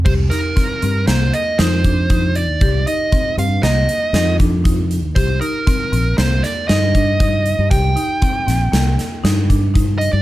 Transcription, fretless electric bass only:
\new Staff \with { instrumentName = "Fretless electric bass" } { \clef bass \time 5/4 \key c \minor \tempo 4 = 118 c,8 r4 g,8 c,8 r8 f,4.~ f,16 ees,16 | c,8 r4 g,8 c,8 r8 f,4.~ f,16 ees,16 | c,8 r4 bes,,8 c,8 r8 g,4.~ g,16 g,16 | c,8 r4 bes,,8 c,8 r8 g,4.~ g,16 g,16 | }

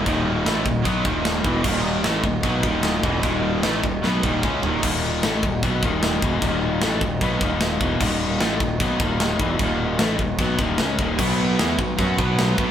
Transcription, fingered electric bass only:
\new Staff \with { instrumentName = "Fingered electric bass" } { \clef bass \time 4/4 \key ees \phrygian \tempo 4 = 151 ees,,4 a,,8 ees,,8 ces,8 ees,,4 fes,,8 | ees,,4 a,,8 ees,,8 ces,8 ees,,4 fes,,8 | ees,,4 a,,8 ees,,8 ces,8 ees,,8 des,8 ees,,8 | ees,,4 a,,8 ees,,8 ces,8 ees,,4 fes,,8 |
ees,,4 a,,8 ees,,8 ces,8 ees,,4 fes,,8 | ees,,4 a,,8 ees,,8 ces,8 ees,,4 fes,,8 | ees,,4 a,,8 ees,,8 ces,8 ees,,8 des,8 ees,,8 | b,,4 fes,8 b,,8 fis,8 b,,4 b,,8 | }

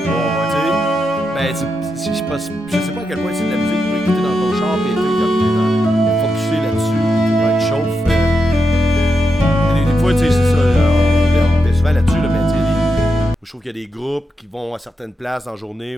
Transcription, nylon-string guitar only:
\new Staff \with { instrumentName = "Nylon-string guitar" } { \time 6/8 \key e \mixolydian \tempo 4. = 45 e16 cis'16 e'16 gis16 cis'16 gis16 e16 cis'16 e'16 gis16 cis'16 gis16 | fis16 d'16 fis'16 a16 d'16 a16 fis16 d'16 fis'16 a16 d'16 a16 | a,16 cis'16 e'16 a16 cis'16 a16 a,16 cis'16 e'16 a16 cis'16 a16 | e16 b16 d'16 b16 gis'8 e16 b16 d'16 b16 gis'16 d'16 |
e16 b16 d'16 b16 gis'16 d'16 e16 b16 d'16 b16 gis'16 d'16 | }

